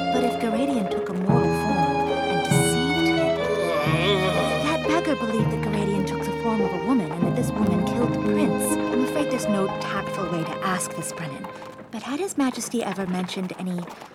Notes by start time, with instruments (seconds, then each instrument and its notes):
Already playing: grand piano F2 F3 C#4, violin F5
0.15 grand piano G#4
0.53 grand piano C#5
0.91 grand piano G#4
1.29 grand piano E2, violin G#5
1.69 grand piano C#4
2.08 grand piano G#4 C#5, violin G5
2.51 grand piano E2, violin F#5
2.95 grand piano E4
3.17 violin E5
3.38 grand piano G#4 B4, violin D5
3.84 grand piano D#2, violin D#5
4.34 grand piano C4
4.84 grand piano G#4 C5, violin C5
5.39 grand piano D#2, violin A#4
5.97 grand piano C#4
6.60 grand piano G4 A#4
7.20 grand piano G#1, violin C5
7.40 grand piano D#2
7.61 grand piano G#2
7.80 grand piano C3
8.02 grand piano D#3
8.24 grand piano G#3
8.46 grand piano C4
8.69 grand piano D#4
8.92 grand piano G#4
9.17 grand piano C5
9.42 grand piano D#5
9.69 grand piano G#5
9.95 grand piano C6
10.21 grand piano D#6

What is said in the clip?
But if Garadian took a mortal form and deceived him. that beggar believed that Garadian took the form of a woman and that this woman killed the prince. I'm afraid there's no tactful way to ask this, Brennen. But had His Majesty ever mentioned any